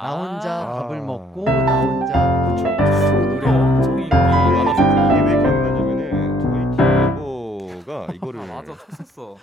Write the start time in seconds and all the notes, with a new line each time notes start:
1.46 C2 C3 E5
1.67 A5
1.82 G3 C4 G4
2.01 G5
2.14 F1 F2 F5
2.47 A3 C4 F4
2.65 E5
2.78 G1 G2 D5
3.00 D5
3.13 G3 B3 F4
3.45 C2 C3
3.78 G3 C4 E4
4.11 F1 F2 F5
4.32 B5
4.45 A3 C4 F4
4.66 A5
4.77 G1 G2 G3 C4 E4 G5
4.97 F5
5.10 G1 G2 A3 B3 F4 E5
5.31 D5
5.44 C2 C3 C5
5.78 G3 C4 E4
6.11 G1 G2
6.44 B1 B2
6.78 C2 G2 E3 G3 C4 E4